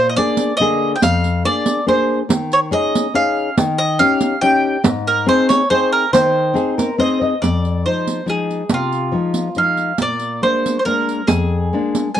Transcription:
Already playing: A#2
0.09 D#5
0.16 A#3 D4 G#4 D5, riq
0.37 riq
0.57 D3 A#3 D#5
0.61 G#4
0.96 G5
1.02 F2 F5, riq
1.24 riq
1.45 A#3 D4 G#4 D5
1.66 riq
1.87 A#3 D4 G#4 C5
2.29 D#3, riq
2.52 C#5, riq
2.71 C#4 D#4 G#4 D#5, riq
2.95 riq
3.14 C#4 D#4 G#4 F5
3.57 D#3, riq
3.78 D#5, riq
3.99 C#4 D#4 G4 F5, riq
4.21 riq
4.41 C#4 D#4 G4 G5
4.84 G#2, riq
5.07 A#4, riq
5.26 C4 D#4 G#4 C5, riq
5.49 C#5, riq
5.70 C4 D#4 G#4 C5
5.92 A#4
6.13 D#3 C5, riq
6.54 C4 D#4 G#4, riq
6.78 A#4, riq
6.98 C4 D#4 G#4 C5 D#5
7.21 D#5
7.42 F2 D5, riq
7.65 riq
7.85 F3 G#3 D#4 C5
8.07 riq
8.26 F3 G#3 D#4 G#4, riq
8.51 riq
8.69 C3, riq
8.74 F4
8.92 riq
9.12 F3 G#3 D#4
9.34 riq
9.55 F3 G#3 D#4 F5, riq
9.77 riq
9.98 A#2 D5, riq
10.19 riq
10.42 G#3 A#3 D4 C5
10.66 riq
10.79 C5
10.85 G#3 A#3 D4 A#4, riq
11.09 riq
11.27 F2 G#4, riq
11.73 G#3 A#3 D4
11.95 riq
12.15 G#3 G#5, riq

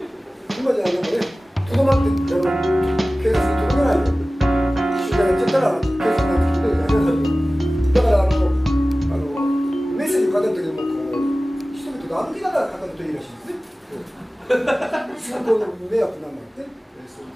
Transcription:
0.49 snare
0.85 snare
1.03 snare
1.21 snare
1.57 mid tom
1.74 mid tom
1.92 D#2 C#4, kick, closed hi-hat
2.28 F4, closed hi-hat
2.45 F#3 C#4 F4
2.63 F#4, closed hi-hat
2.81 C#2
2.99 snare, closed hi-hat
3.34 F#3 C#4 D#4 F4, kick, snare, closed hi-hat
3.70 C#4, kick, closed hi-hat
4.05 D#2, closed hi-hat
4.41 A#1 F#3 C#4 F4, kick, closed hi-hat
4.76 F#3 C#4 F4, closed hi-hat
5.11 F#3 C#4 F4 F#4, kick, snare, closed hi-hat
5.30 D#3
5.47 snare, closed hi-hat
5.83 D#4, kick, closed hi-hat
6.00 F#3 C#4 F4
6.18 C#4, kick, closed hi-hat
6.36 D#2
6.54 closed hi-hat
6.72 D#2
6.89 D#2 C#4, kick, closed hi-hat
7.25 D#4, closed hi-hat
7.60 F4, closed hi-hat
7.78 C2
7.95 snare, closed hi-hat
8.31 D#4, kick, snare, closed hi-hat
8.66 C#4, kick, closed hi-hat
9.02 D#2, closed hi-hat
9.37 C#4
9.73 F4
10.08 F#4
10.79 D#4
11.14 C#4

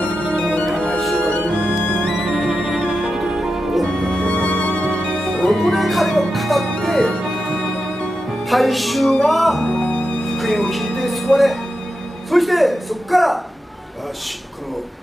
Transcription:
Already playing: G#2 F3 F#3 D#4 F6
0.02 D#4
0.20 F3
0.38 D#4 D#6
0.57 F4 F#6
0.75 G#4 B4 F6
0.94 F4
1.12 B4
1.32 D#4 F#6
1.50 G#2 D4 F4 G#6
1.69 F3
1.88 F#3
2.07 F3 B6
2.26 D4 A#6
2.46 F3
2.64 D4
2.83 F4 G#6
3.04 G#4 A#4
3.23 F4
3.42 F4 A#4
3.61 D4
3.82 F#2 D#4 F#4 C#6
4.01 F#3
4.21 G#3 A#4
4.42 F#3
4.63 D#4 F#4
4.84 F#3
5.04 D#4 D#6
5.26 F#4
5.45 G#2 D#4 F4 B5
5.68 F3
5.88 F#3 D#6
6.10 F3 C#6
6.32 A#2 F#4 D#6
6.56 F#3
6.78 G#3 F6
7.00 F#3
7.25 D#4 D#6
7.50 F#3
7.75 D#4
8.00 F#4 C#6
8.28 A#2 D4 G#4 D6
8.57 G#3
8.88 A#3
9.19 G#3
9.47 D#2 F#3 A#3 D#6
9.53 D#3
9.61 A#3
9.68 F#4
9.75 A#4
9.82 F#5

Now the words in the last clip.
もう野外集会でもいるこのもっとオープンなところがそこで彼が語って大衆が福音を聞いて救われそしてそこからこの